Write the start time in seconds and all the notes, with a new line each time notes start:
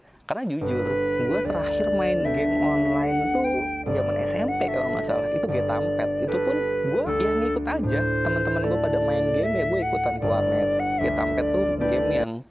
0.60 G1 B4
1.44 D2 D5
2.24 B3 D4 G4 A4 E5
3.03 F#5
3.44 G5
3.86 G1 D5
4.48 F#5
4.67 F#4 A4 E5
5.08 D5
5.48 G1 D5
6.28 G4 A4 B4
7.06 D2 A4
7.82 A2 C5
8.63 A3 E4 F#4 A4 D5
9.43 E5
9.82 F#5
10.20 G1 D5
10.80 F#5
10.98 D2 E5
11.39 D5
11.78 A3 E4 G4 B4 D5